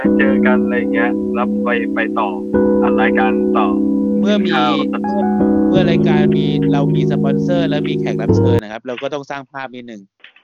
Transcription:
\new Staff \with { instrumentName = "Tine electric piano" } { \time 4/4 \key des \mixolydian \tempo 4 = 84 << { r1 | r2. aes''16 ges''8. | r1 | } \\ { <aes des' ees' ges' ces''>4. r2 <aes des' ees' ges' ces''>8~ | <aes des' ees' ges' ces''>4 r2 r8 <aes des' ees' ges' ces''>8 | <ees aes des' f' ges' bes'>4. r2 <aes, ges c' ees' f' a' bes'>8 | } >> }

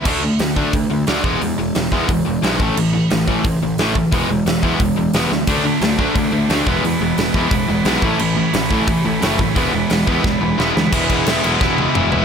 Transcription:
<<
  \new Staff \with { instrumentName = "Distorted electric guitar" } { \time 4/4 \key e \mixolydian \tempo 4 = 177 r1 | r1 | r1 | r1 |
<d fis a d'>8 <d fis a d'>8 <d fis a d'>8 <d fis a d'>8 <d fis a d'>8 <d fis a d'>8 <d fis a d'>8 <e gis b e'>8 | <e gis b e'>8 <e gis b e'>8 <e gis b e'>8 <e gis b e'>8 <e gis b e'>8 <e gis b e'>8 <e gis b e'>8 <a, e a cis' e'>8 | <a, e a cis' e'>8 <a, e a cis' e'>8 <a, e a cis' e'>8 <a, e a cis' e'>8 <a, e a cis' e'>8 <a, e a cis' e'>8 <a, e a cis' e'>8 <a, e a cis' e'>8 | <e gis b e'>8 <e gis b e'>8 <e gis b e'>8 <e gis b e'>8 <e gis b e'>8 <e gis b e'>8 <e gis b e'>8 <e gis b e'>8 |
<e gis b e' gis'>2~ <e gis b e' gis'>8 <e gis b e' gis'>8 <e gis b e' gis'>4 | }
  \new Staff \with { instrumentName = "Overdriven electric guitar" } { \clef bass \time 4/4 \key e \mixolydian <d a d'>8 <d a>8 <d a>8 <d a d'>8 <d a>8 <d a>8 <d a d'>8 <e gis b>8 | <e gis>8 <e gis>8 <e gis>8 <e gis b>8 <e gis>8 <e gis>8 <e gis b>8 <a, e a>8 | <a, e>8 <a, e>8 <a, e>8 <a, e a>8 <a, e>8 <a, e>8 <a, e a>8 <a, e>8 | <e gis b>8 <e gis>8 <e gis>8 <e gis b>8 <e gis>8 <e gis>8 <e gis b>8 <e gis>8 |
<d a d'>8 <d a>8 <d a>8 <d a d'>8 <d a>8 <d a>8 <d a d'>8 <e gis b>8 | <e gis>8 <e gis>8 <e gis>8 <e gis b>8 <e gis>8 <e gis>8 <e gis b>8 <a, e a>8 | <a, e>8 <a, e>8 <a, e>8 <a, e a>8 <a, e>8 <a, e>8 <a, e a>8 <a, e>8 | <e gis b>8 <e gis>8 <e gis>8 <e gis b>8 <e gis>8 <e gis>8 <e gis b>8 <e gis>8 |
<e gis b e'>4 <e gis b e'>8 <e gis b e'>8 <e gis b e'>4 <e gis b e'>8 <e gis b e'>8 | }
  \new Staff \with { instrumentName = "Overdriven electric guitar" } { \clef bass \time 4/4 \key e \mixolydian <d a d'>8 <d a>8 <d a>8 <d a d'>8 <d a>8 <d a>8 <d a d'>8 <e gis b>8 | <e gis>8 <e gis>8 <e gis>8 <e gis b>8 <e gis>8 <e gis>8 <e gis b>8 <a, e a>8 | <a, e>8 <a, e>8 <a, e>8 <a, e a>8 <a, e>8 <a, e>8 <a, e a>8 <a, e>8 | <e gis b>8 <e gis>8 <e gis>8 <e gis b>8 <e gis>8 <e gis>8 <e gis b>8 <e gis>8 |
<d a d'>8 <d a>8 <d a>8 <d a d'>8 <d a>8 <d a>8 <d a d'>8 <e gis b>8 | <e gis>8 <e gis>8 <e gis>8 <e gis b>8 <e gis>8 <e gis>8 <e gis b>8 <a, e a>8 | <a, e>8 <a, e>8 <a, e>8 <a, e a>8 <a, e>8 <a, e>8 <a, e a>8 <a, e>8 | <e gis b>8 <e gis>8 <e gis>8 <e gis b>8 <e gis>8 <e gis>8 <e gis b>8 <e gis>8 |
<e gis b e'>4 <e gis b e'>8 <e gis b e'>8 <e gis b e'>4 <e gis b e'>8 <e gis b e'>8 | }
  \new Staff \with { instrumentName = "Picked electric bass" } { \clef bass \time 4/4 \key e \mixolydian d,4 d,4 d,8 d,8 d,8 e,,8 | e,8 e,,8 e,,8 e,8 e,,8 e,,8 b,,8 a,,8 | a,,4 a,,4 a,,8 a,,8 a,,4 | e,,8 e,,8 e,,8 e,8 e,,8 e,,8 e,,8 d,8 |
d,4 d,4 d,8 d,8 d,8 e,,8 | e,8 e,,8 e,,8 e,8 e,,8 e,,8 b,,8 a,,8 | a,,4 a,,4 a,,8 a,,8 fis,,4 | e,,8 e,,8 e,,8 e,8 e,,8 e,,8 e,,8 d,8 |
e,,8 e,,8 e,,8 e,,8 e,,4 e,,8 e,,8 | }
  \new DrumStaff \with { instrumentName = "Drums" } \drummode { \time 4/4 <cymc bd>4 <hho sn>8 bd8 <hho bd>4 <hho sn>8 bd8 | hho4 <hho sn>8 bd8 <hho bd>4 <hho sn>8 bd8 | cymc4 <hho sn>8 bd8 <hho bd>4 <hho sn>8 bd8 | <hho bd>4 <hho sn>8 bd8 <hho bd>4 <hho sn>8 sn8 |
<cymc hho bd>4 <hho sn>8 bd8 <hho bd>4 <hho sn>8 bd8 | hho4 <hho sn>8 bd8 <hho bd>4 <hho sn>8 bd8 | cymc4 <hho sn>8 bd8 <hho bd>4 <hho sn>8 bd8 | <hho bd>4 <hho sn>8 bd8 <bd sn>4 sn8 sn8 |
<cymc bd>8 <cymc bd>8 <cymc sn>8 cymc8 <bd sn>8 tommh8 toml8 tomfh8 | }
>>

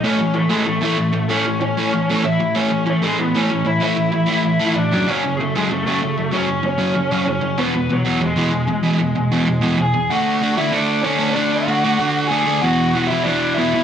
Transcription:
<<
  \new Staff \with { instrumentName = "Lead electric guitar" } { \time 4/4 \key a \major \tempo 4 = 190 << { cis''4 a'8 gis'8 a'8 a'4. | cis''4 cis''2 e''4 | cis''4 a'8 gis'8 b'8 cis''4 e''8 | e''2. d''4 |
cis''8.~ cis''32 gis'32 a'8 gis'8 a'8 a'4. | cis''4 cis''2 cis''4 | b'4 fis'4 gis'2~ | gis'2. gis''4 |
fis''4. e''8 d''4 cis''4 | d''8 fis''2~ fis''8 gis''4 | fis''4. e''8 d''4 e''4 | } \\ { cis'4 a8 gis8 a8 a4. | cis'4 cis'2 e'4 | cis'4 a8 gis8 b8 cis'4 e'8 | e'2. d'4 |
cis'4 a8 gis8 a8 a4. | cis'4 cis'2 cis'4 | b4 fis4 gis2~ | gis2. gis'4 |
fis'4. e'8 d'4 cis'4 | d'8 fis'2~ fis'8 gis'4 | fis'4. e'8 d'4 e'4 | } >> }
  \new Staff \with { instrumentName = "Overdriven electric guitar" } { \clef bass \time 4/4 \key a \major <a, e a>8 <a, e>8 <a, e>8 <a, e a>8 <a, e>8 <a, e a>8 <a, e>8 <a, e>8 | <a, e a>8 <a, e>8 <a, e>8 <a, e a>8 <a, e>8 <a, e a>8 <a, e>8 <a, e>8 | <a, e a>8 <a, e>8 <a, e>8 <a, e a>8 <a, e>8 <a, e a>8 <a, e>8 <a, e>8 | <a, e a>8 <a, e>8 <a, e>8 <a, e a>8 <a, e>8 <a, e a>8 <a, e>8 <fis, cis fis>8 |
<fis, cis fis>8 <fis, cis>8 <fis, cis>8 <fis, cis fis>8 <fis, cis>8 <fis, cis fis>8 <fis, cis>8 <fis, cis>8 | <fis, cis fis>8 <fis, cis>8 <fis, cis>8 <fis, cis fis>8 <fis, cis>8 <fis, cis fis>8 <fis, cis>8 <fis, cis>8 | <e, b, e>8 <e, b,>8 <e, b,>8 <e, b, e>8 <e, b,>8 <e, b, e>8 <e, b,>8 <e, b,>8 | <e, b, e>8 <e, b,>8 <e, b,>8 <e, b, e>8 <e, b,>8 <e, b, e>8 <e, b,>8 <e, b,>8 |
<d a d'>4 <d a d'>8 <d a d'>8 <d a d'>4 <d a d'>8 <d a d'>8 | <d a d'>4 <d a d'>8 <d a d'>8 <d a d'>4 <d a d'>8 <d a d'>8 | <e, b, e>4 <e, b, e>8 <e, b, e>8 <e, b, e>4 <e, b, e>8 <e, b, e>8 | }
>>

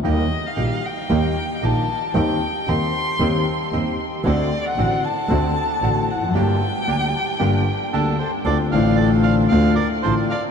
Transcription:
<<
  \new Staff \with { instrumentName = "Bandoneon" } { \time 4/4 \key g \minor \tempo 4 = 114 r1 | r1 | r1 | r2. a'8 c''8 |
\key d \minor d''8 f''8 d''8 f''8 f''8 d''8 c''8 f''8 | }
  \new Staff \with { instrumentName = "Violin" } { \time 4/4 \key g \minor ees''8. f''8. g''4. a''4 | g''4 c'''2 r4 | d''8. fis''8. a''2 fis''8 | g''2. d'8 a'8 |
\key d \minor a'8 d''8 a'8 d''8 d''8 bes'8 a'8 d''8 | }
  \new Staff \with { instrumentName = "Bandoneon" } { \time 4/4 \key g \minor <bes ees' g'>8 r8 <bes ees' g'>8 r8 <bes ees' g'>8 r8 <bes ees' g'>8 r8 | <c' ees' g'>8 r8 <c' ees' g'>8 r8 <c' ees' g'>8 r8 <c' ees' g'>8 r8 | <c' d' fis'>8 r8 <c' d' fis'>8 r8 <c' d' fis'>8 r8 <c' d' fis'>8 r8 | <bes d' g'>8 r8 <bes d' g'>8 r8 <bes d' g'>8 r8 <bes d' g'>8 r8 |
\key d \minor <c' d' f'>8 <c' d' f'>4. <c' d' f'>8 r8 <c' d' f'>8 r8 | }
  \new Staff \with { instrumentName = "Grand piano" } { \clef bass \time 4/4 \key g \minor <ees, ees g bes g'>8 r8 <bes,, bes, ees g bes g'>8 r8 <ees, ees g bes g'>8 r8 <bes,, bes, ees g bes g'>8 r8 | <ees, ees g c' g'>8 r8 <ees, ees g c' g'>8 r8 <ees, ees g c' g'>8 r8 <ees, ees g c' g'>8 r8 | <d, d a c' fis'>8 r8 <a,, a, d a c' fis'>8 r8 <d, d a c' fis'>8 r8 <a,, a, d a c' fis'>8 r32 e,32 f,32 fis,32 | <g,, g, d g bes g'>8 r8 <d, d g bes g'>8 r8 <g,, g, d g bes g'>8 r8 <d, d g bes g'>8 r8 |
\key d \minor <d, d a c' f'>8 <a,, a, d a c' f'>4. <d, d a c' f'>8 r8 <a,, a, d a c' f'>8 r8 | }
  \new Staff \with { instrumentName = "Double bass" } { \clef bass \time 4/4 \key g \minor ees,8 r8 bes,,8 r8 ees,8 r8 bes,,8 r8 | ees,8 r8 ees,8 r8 ees,8 r8 ees,8 r8 | d,8 r8 a,,8 r8 d,8 r8 a,,8 r8 | r1 |
\key d \minor d,8 a,,4. d,8 r8 a,,8 r8 | }
>>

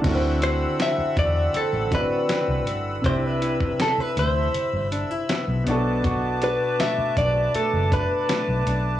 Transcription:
<<
  \new Staff \with { instrumentName = "Accordion" } { \time 4/4 \key d \mixolydian \tempo 4 = 80 << { <b'' e'''>1~ | <b'' e'''>2.~ <b'' e'''>8 <a'' d'''>8~ | <a'' d'''>1 | } \\ { <c' fis''>1 | e''2.~ e''8 b'8~ | b'1 | } >> }
  \new Staff \with { instrumentName = "Clean electric guitar" } { \time 4/4 \key d \mixolydian r8 c''8 e''8 d''8 a'8 b'4 r8 | c''16 b'8. a'16 b'16 c''4 r4. | r8 b'8 e''8 d''8 a'8 b'4 r8 | }
  \new Staff \with { instrumentName = "Grand piano" } { \time 4/4 \key d \mixolydian <d c' e' fis' ais' c''>2~ <d c' e' fis' ais' c''>8 <d c' e' fis' d''>4. | <c c' d' e' g'>2.~ <c c' d' e' g'>8 <b, b d' fis' a'>8~ | <b, b d' fis' a'>2.~ <b, b d' fis' a'>8 r8 | }
  \new Staff \with { instrumentName = "Nylon-string guitar" } { \time 4/4 \key d \mixolydian d8 fis'8 c'8 fis'8 c'8 fis'8 c'8 fis'8 | <c g'>8 e'4 e'4 d'16 e'16 b8 b,8 | <b, fis'>8 d'8 a8 d'8 a8 d'8 a8 d'8 | }
  \new Staff \with { instrumentName = "Fingered electric bass" } { \clef bass \time 4/4 \key d \mixolydian d,4 r8 e,8 r16 a,,8 r8 c,16 g,,8 | c,4 r8 d,8 r16 g,,8 r8 b,,16 b,,8~ | b,,4 r8 b,,8 r16 fis,,8 r8 b,,16 b,,8 | }
  \new DrumStaff \with { instrumentName = "Drums" } \drummode { \time 4/4 <cymc hh bd>8 hh8 <hh sn>8 <hh bd>8 hh8 <hh bd>8 <hh sn>8 hh8 | <hh bd>8 hh16 bd16 <hh sn>8 hh8 hh8 hh8 <hh sn>8 hh8 | <hh bd>8 hh8 <hh sn>8 <hh bd>8 hh8 <hh bd>8 <hh sn>8 hh8 | }
>>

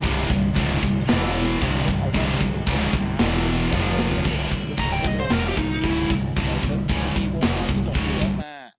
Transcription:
<<
  \new Staff \with { instrumentName = "Lead electric guitar" } { \time 4/4 \tempo 4 = 114 r1 | r1 | r4 bes''16 g''16 ees''16 c''16 bes'16 g'16 ees'8 e'8 r8 | r1 | }
  \new Staff \with { instrumentName = "Distorted electric guitar" } { \clef bass \time 4/4 <c, g, c>8 <c, g,>8 <des, aes, des>8 <c, g,>8 <e, b, e>4 <c, g, c>8 <c, g,>8 | <c, g, c>8 <c, g,>8 <des, aes, des>8 <c, g,>8 <e, b, e>4 <f, c f>4 | <c, g, c>8 <c, g,>8 <des, aes, des>8 <c, g,>8 <e, b, e>8 <c, g,>8 <des, aes, des>8 <c, g,>8 | <c, g, c>8 <c, g,>8 <des, aes, des>8 <c, g,>8 <e, b, e>8 <c, g,>8 <des, aes, des>8 <c, g,>8 | }
  \new Staff \with { instrumentName = "Distorted electric guitar" } { \clef bass \time 4/4 <c, g, c>8 <c, g,>8 <des, aes, des>8 <c, g,>8 <e, b, e>4 <c, g, c>8 <c, g,>8 | <c, g, c>8 <c, g,>8 <des, aes, des>8 <c, g,>8 <e, b, e>4 <f, c f>4 | <c, g, c>8 <c, g,>8 <des, aes, des>8 <c, g,>8 <e, b, e>8 <c, g,>8 <des, aes, des>8 <c, g,>8 | <c, g, c>8 <c, g,>8 <des, aes, des>8 <c, g,>8 <e, b, e>8 <c, g,>8 <des, aes, des>8 <c, g,>8 | }
  \new Staff \with { instrumentName = "Overdriven electric guitar" } { \clef bass \time 4/4 <c, g, c>8 <c, g,>8 <des, aes, des>8 <c, g,>8 <e, b, e>4 <c, g, c>8 <c, g,>8 | <c, g, c>8 <c, g,>8 <des, aes, des>8 <c, g,>8 <e, b, e>4 <f, c f>4 | r1 | r1 | }
  \new Staff \with { instrumentName = "Upright bass" } { \clef bass \time 4/4 c,,8 c,,8 des,,8 c,,8 e,,4 c,,8 c,,8 | c,,8 c,,8 des,,8 c,,8 e,,4 f,,4 | c,,8 c,,8 des,,8 c,,8 e,,8 c,,8 des,,8 c,,8 | c,,8 c,,8 des,,8 c,,8 e,,8 c,,8 des,,8 c,,8 | }
  \new DrumStaff \with { instrumentName = "Drums" } \drummode { \time 4/4 <cymc bd>8 bd8 <cymc bd>8 bd8 <cymc sn>4 <cymc bd>8 bd8 | <cymc bd>8 bd8 <cymc bd>8 bd8 <cymc sn>4 <cymc bd>8 sn16 tomfh16 | <cymc bd>8 bd8 <hho bd>8 bd8 <hho sn>8 bd8 <hho bd>8 bd8 | <hho bd>8 bd8 <hho bd>8 bd8 <hho sn>8 bd8 <hho bd>8 bd8 | }
>>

